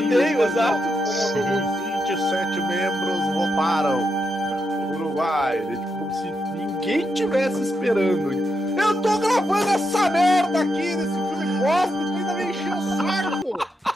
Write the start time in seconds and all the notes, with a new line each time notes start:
Already playing: G3 D4 A#4 G5 G6
4.55 G3 G6
5.37 D4